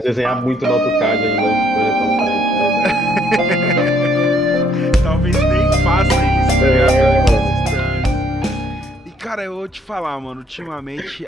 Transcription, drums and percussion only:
4.94 kick loud
4.94 closed hi-hat medium
5.33 closed hi-hat soft
5.72 closed hi-hat soft
6.10 cross-stick medium
6.10 closed hi-hat medium
6.49 closed hi-hat medium
6.88 closed hi-hat soft
7.27 kick medium
7.27 closed hi-hat medium
7.66 closed hi-hat soft
8.05 kick medium
8.05 closed hi-hat medium
8.44 snare loud
8.44 closed hi-hat medium
8.83 closed hi-hat medium
9.22 snare soft
9.41 floor tom medium

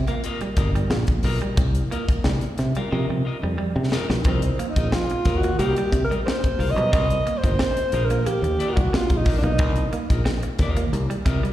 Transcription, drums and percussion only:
0.08 closed hi-hat soft
0.24 closed hi-hat medium
0.41 closed hi-hat soft
0.57 kick loud
0.57 closed hi-hat medium
0.76 closed hi-hat soft
0.91 snare loud
1.07 kick medium
1.07 closed hi-hat medium
1.23 open hi-hat medium
1.41 closed hi-hat soft
1.57 kick loud
1.57 closed hi-hat medium
1.75 closed hi-hat medium
1.92 closed hi-hat medium
2.09 kick medium
2.09 closed hi-hat medium
2.24 snare loud
2.41 closed hi-hat medium
2.58 snare soft
2.58 closed hi-hat medium
2.75 closed hi-hat medium
3.92 snare loud
4.10 snare medium
4.24 kick loud
4.24 closed hi-hat medium
4.42 closed hi-hat medium
4.59 closed hi-hat medium
4.76 kick medium
4.76 closed hi-hat medium
4.92 snare loud
5.09 closed hi-hat medium
5.25 kick medium
5.25 snare soft
5.25 closed hi-hat medium
5.43 closed hi-hat medium
5.59 closed hi-hat medium
5.76 closed hi-hat soft
5.92 kick medium
5.92 closed hi-hat medium
6.12 closed hi-hat soft
6.28 snare loud
6.44 kick medium
6.44 closed hi-hat medium
6.60 open hi-hat medium
6.78 closed hi-hat soft
6.93 kick loud
6.93 closed hi-hat medium
7.10 closed hi-hat medium
7.27 closed hi-hat medium
7.44 kick medium
7.44 closed hi-hat medium
7.59 snare loud
7.77 closed hi-hat medium
7.92 closed hi-hat medium
8.10 closed hi-hat medium
8.26 closed hi-hat medium
8.44 closed hi-hat soft
8.60 closed hi-hat medium
8.77 kick medium
8.77 closed hi-hat soft
8.94 snare loud
9.10 kick medium
9.10 closed hi-hat medium
9.25 kick loud
9.25 open hi-hat medium
9.43 closed hi-hat soft
9.59 kick loud
9.59 closed hi-hat medium
9.76 closed hi-hat medium
9.93 closed hi-hat medium
10.10 kick loud
10.10 closed hi-hat medium
10.26 snare loud
10.43 closed hi-hat medium
10.59 kick medium
10.59 snare soft
10.59 closed hi-hat medium
10.77 closed hi-hat medium
10.93 closed hi-hat medium
11.11 closed hi-hat medium
11.26 kick loud
11.26 closed hi-hat medium
11.45 closed hi-hat soft

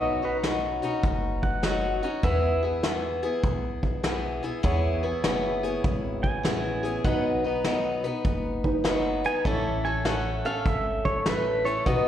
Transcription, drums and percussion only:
0.43 snare loud
0.43 closed hi-hat medium
0.82 closed hi-hat medium
1.03 kick loud
1.03 closed hi-hat medium
1.43 kick medium
1.63 snare loud
1.63 closed hi-hat medium
2.03 closed hi-hat medium
2.23 kick loud
2.23 closed hi-hat medium
2.83 snare loud
2.83 closed hi-hat medium
3.23 closed hi-hat medium
3.44 kick loud
3.44 closed hi-hat medium
3.83 kick medium
4.04 snare loud
4.04 closed hi-hat medium
4.43 closed hi-hat medium
4.64 kick loud
4.64 closed hi-hat medium
5.24 snare loud
5.24 closed hi-hat medium
5.64 closed hi-hat medium
5.84 kick loud
5.84 closed hi-hat medium
6.24 kick medium
6.45 snare loud
6.45 closed hi-hat medium
6.84 closed hi-hat medium
7.04 kick loud
7.04 closed hi-hat medium
7.64 snare loud
7.64 closed hi-hat medium
8.04 closed hi-hat medium
8.25 kick loud
8.25 closed hi-hat medium
8.64 kick medium
8.85 snare loud
8.85 closed hi-hat medium
9.24 closed hi-hat medium
9.45 kick loud
9.45 closed hi-hat medium
10.05 snare loud
10.05 closed hi-hat medium
10.45 closed hi-hat medium
10.65 kick loud
10.65 closed hi-hat medium
11.05 kick medium
11.26 snare loud
11.26 closed hi-hat medium
11.66 closed hi-hat medium
11.86 kick loud
11.86 closed hi-hat medium

